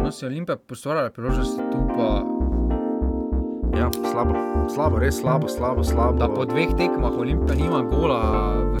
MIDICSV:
0, 0, Header, 1, 3, 480
1, 0, Start_track
1, 0, Tempo, 612245
1, 1005, Time_signature, 4, 2, 24, 8
1, 6891, End_track
2, 0, Start_track
2, 0, Title_t, "Tine electric piano"
2, 0, Program_c, 0, 4
2, 0, Control_c, 0, 64, 127
2, 56, Control_c, 0, 64, 0
2, 1003, Note_on_c, 0, 58, 86
2, 1006, Note_on_c, 0, 60, 79
2, 1012, Note_on_c, 0, 63, 75
2, 1013, Note_on_c, 0, 67, 95
2, 1133, Control_c, 0, 64, 127
2, 1199, Note_off_c, 0, 58, 0
2, 1201, Note_off_c, 0, 60, 0
2, 1203, Note_off_c, 0, 63, 0
2, 1204, Note_off_c, 0, 67, 0
2, 1239, Note_on_c, 0, 58, 84
2, 1241, Note_on_c, 0, 60, 79
2, 1247, Note_on_c, 0, 63, 72
2, 1249, Note_on_c, 0, 70, 92
2, 1437, Note_off_c, 0, 58, 0
2, 1438, Note_off_c, 0, 60, 0
2, 1441, Note_off_c, 0, 63, 0
2, 1442, Note_off_c, 0, 70, 0
2, 1477, Note_on_c, 0, 58, 90
2, 1482, Note_on_c, 0, 60, 79
2, 1484, Note_on_c, 0, 63, 82
2, 1488, Note_on_c, 0, 65, 99
2, 1932, Note_off_c, 0, 58, 0
2, 1935, Note_off_c, 0, 60, 0
2, 1936, Note_off_c, 0, 63, 0
2, 1938, Note_off_c, 0, 65, 0
2, 2116, Note_on_c, 0, 58, 85
2, 2121, Note_on_c, 0, 60, 76
2, 2122, Note_on_c, 0, 63, 75
2, 2125, Note_on_c, 0, 69, 87
2, 2702, Note_off_c, 0, 58, 0
2, 2704, Note_off_c, 0, 60, 0
2, 2704, Note_off_c, 0, 63, 0
2, 2706, Note_off_c, 0, 69, 0
2, 2924, Note_on_c, 0, 58, 86
2, 2925, Note_on_c, 0, 62, 73
2, 2927, Note_on_c, 0, 65, 81
2, 2931, Note_on_c, 0, 67, 98
2, 2934, Control_c, 0, 64, 0
2, 3060, Control_c, 0, 64, 127
2, 3119, Note_off_c, 0, 58, 0
2, 3120, Note_off_c, 0, 62, 0
2, 3121, Note_off_c, 0, 65, 0
2, 3123, Note_off_c, 0, 67, 0
2, 3164, Note_on_c, 0, 58, 90
2, 3167, Note_on_c, 0, 62, 81
2, 3172, Note_on_c, 0, 65, 81
2, 3173, Note_on_c, 0, 67, 100
2, 3360, Note_off_c, 0, 58, 0
2, 3361, Note_off_c, 0, 62, 0
2, 3363, Note_off_c, 0, 65, 0
2, 3364, Note_off_c, 0, 67, 0
2, 3400, Note_on_c, 0, 58, 87
2, 3404, Note_on_c, 0, 62, 81
2, 3407, Note_on_c, 0, 65, 81
2, 3411, Note_on_c, 0, 67, 100
2, 3854, Note_off_c, 0, 58, 0
2, 3856, Note_off_c, 0, 62, 0
2, 3857, Note_off_c, 0, 65, 0
2, 3859, Note_off_c, 0, 67, 0
2, 4129, Note_on_c, 0, 74, 62
2, 4275, Note_off_c, 0, 74, 0
2, 4285, Note_on_c, 0, 72, 76
2, 4363, Note_off_c, 0, 72, 0
2, 4370, Note_on_c, 0, 70, 72
2, 4516, Note_off_c, 0, 70, 0
2, 4526, Note_on_c, 0, 67, 60
2, 4599, Note_on_c, 0, 60, 94
2, 4604, Note_on_c, 0, 62, 92
2, 4605, Note_on_c, 0, 65, 82
2, 4609, Note_on_c, 0, 69, 100
2, 4614, Control_c, 0, 64, 0
2, 4752, Note_off_c, 0, 67, 0
2, 4756, Control_c, 0, 64, 127
2, 5015, Note_off_c, 0, 60, 0
2, 5017, Note_off_c, 0, 62, 0
2, 5018, Note_off_c, 0, 65, 0
2, 5020, Note_off_c, 0, 69, 0
2, 5083, Note_on_c, 0, 60, 82
2, 5084, Note_on_c, 0, 62, 74
2, 5088, Note_on_c, 0, 65, 78
2, 5091, Note_on_c, 0, 69, 92
2, 5279, Note_off_c, 0, 60, 0
2, 5279, Note_off_c, 0, 62, 0
2, 5281, Note_off_c, 0, 65, 0
2, 5283, Note_off_c, 0, 69, 0
2, 5321, Note_on_c, 0, 60, 87
2, 5325, Note_on_c, 0, 62, 82
2, 5328, Note_on_c, 0, 65, 83
2, 5330, Note_on_c, 0, 67, 97
2, 5774, Note_off_c, 0, 60, 0
2, 5776, Note_off_c, 0, 62, 0
2, 5778, Note_off_c, 0, 65, 0
2, 5779, Note_off_c, 0, 67, 0
2, 5958, Note_on_c, 0, 60, 85
2, 5961, Note_on_c, 0, 62, 78
2, 5964, Note_on_c, 0, 65, 71
2, 5968, Note_on_c, 0, 69, 92
2, 6040, Note_off_c, 0, 65, 0
2, 6049, Note_off_c, 0, 69, 0
2, 6049, Note_on_c, 0, 65, 67
2, 6195, Note_off_c, 0, 65, 0
2, 6207, Note_on_c, 0, 67, 74
2, 6284, Note_off_c, 0, 67, 0
2, 6291, Note_on_c, 0, 69, 76
2, 6436, Note_off_c, 0, 69, 0
2, 6447, Note_on_c, 0, 72, 64
2, 6521, Note_off_c, 0, 62, 0
2, 6524, Note_off_c, 0, 60, 0
2, 6529, Note_on_c, 0, 58, 92
2, 6531, Note_on_c, 0, 62, 84
2, 6535, Control_c, 0, 64, 0
2, 6536, Note_on_c, 0, 65, 82
2, 6536, Note_on_c, 0, 69, 109
2, 6672, Note_off_c, 0, 72, 0
2, 6687, Control_c, 0, 64, 127
2, 6891, Note_off_c, 0, 58, 0
2, 6891, Note_off_c, 0, 62, 0
2, 6891, Note_off_c, 0, 65, 0
2, 6891, Note_off_c, 0, 69, 0
2, 6891, End_track
3, 0, Start_track
3, 0, Title_t, "Analog synth bass"
3, 0, Program_c, 1, 38
3, 1008, Note_on_c, 1, 29, 96
3, 1126, Note_off_c, 1, 29, 0
3, 1405, Note_on_c, 1, 29, 93
3, 1468, Note_off_c, 1, 29, 0
3, 1645, Note_on_c, 1, 31, 99
3, 1708, Note_off_c, 1, 31, 0
3, 1883, Note_on_c, 1, 36, 102
3, 1947, Note_off_c, 1, 36, 0
3, 1971, Note_on_c, 1, 34, 108
3, 2153, Note_off_c, 1, 34, 0
3, 2363, Note_on_c, 1, 36, 98
3, 2427, Note_off_c, 1, 36, 0
3, 2449, Note_on_c, 1, 36, 50
3, 2511, Note_off_c, 1, 36, 0
3, 2602, Note_on_c, 1, 36, 97
3, 2666, Note_off_c, 1, 36, 0
3, 2843, Note_on_c, 1, 34, 90
3, 2907, Note_off_c, 1, 34, 0
3, 2929, Note_on_c, 1, 39, 110
3, 3047, Note_off_c, 1, 39, 0
3, 3326, Note_on_c, 1, 39, 91
3, 3389, Note_off_c, 1, 39, 0
3, 3565, Note_on_c, 1, 38, 92
3, 3628, Note_off_c, 1, 38, 0
3, 3804, Note_on_c, 1, 41, 95
3, 3868, Note_off_c, 1, 41, 0
3, 3887, Note_on_c, 1, 39, 109
3, 4006, Note_off_c, 1, 39, 0
3, 4126, Note_on_c, 1, 51, 100
3, 4245, Note_off_c, 1, 51, 0
3, 4370, Note_on_c, 1, 39, 45
3, 4431, Note_off_c, 1, 39, 0
3, 4521, Note_on_c, 1, 39, 92
3, 4585, Note_off_c, 1, 39, 0
3, 4605, Note_on_c, 1, 38, 95
3, 4909, Note_off_c, 1, 38, 0
3, 5242, Note_on_c, 1, 33, 85
3, 5306, Note_off_c, 1, 33, 0
3, 5481, Note_on_c, 1, 33, 99
3, 5546, Note_off_c, 1, 33, 0
3, 5723, Note_on_c, 1, 36, 106
3, 5787, Note_off_c, 1, 36, 0
3, 5809, Note_on_c, 1, 38, 98
3, 5992, Note_off_c, 1, 38, 0
3, 6204, Note_on_c, 1, 36, 105
3, 6267, Note_off_c, 1, 36, 0
3, 6288, Note_on_c, 1, 38, 50
3, 6350, Note_off_c, 1, 38, 0
3, 6449, Note_on_c, 1, 38, 89
3, 6511, Note_off_c, 1, 38, 0
3, 6527, Note_on_c, 1, 31, 106
3, 6891, Note_off_c, 1, 31, 0
3, 6891, End_track
0, 0, End_of_file